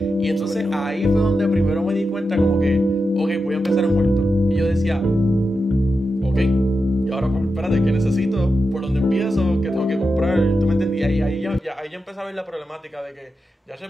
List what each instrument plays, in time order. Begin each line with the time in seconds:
Already playing: tine electric piano G3 D4 E4 B4 D5
0.23 muted fingered electric bass stroke
1.02 fingered electric bass G1, tine electric piano G3 D4 E4 B4
1.55 fingered electric bass F#1
2.35 fingered electric bass E1, tine electric piano G3 D4 E4 B4
2.89 muted fingered electric bass stroke
3.68 tine electric piano G3 D4 E4 B4
3.89 fingered electric bass G1
4.04 fingered electric bass B1
4.22 fingered electric bass G1
4.56 fingered electric bass E1
4.71 fingered electric bass E1
5.01 fingered electric bass A1, tine electric piano G3 C4 E4 A4
5.55 muted fingered electric bass stroke
5.71 fingered electric bass C2
6.22 fingered electric bass C2
6.34 tine electric piano G3 C4 E4 A4
7.21 fingered electric bass B1
7.37 fingered electric bass E1
7.67 fingered electric bass A1, tine electric piano G3 C4 E4 A4
8.21 muted fingered electric bass stroke
8.36 fingered electric bass C2
8.87 fingered electric bass C2
9.00 tine electric piano G3 C4 E4 A4
9.36 fingered electric bass D2
9.69 tine electric piano G4 E5
10.01 fingered electric bass D2, tine electric piano E4 C5
10.19 tine electric piano C4 A4
10.34 fingered electric bass G1, tine electric piano G3 D4 E4 B4
10.87 muted fingered electric bass stroke
11.02 fingered electric bass B1
11.53 fingered electric bass B1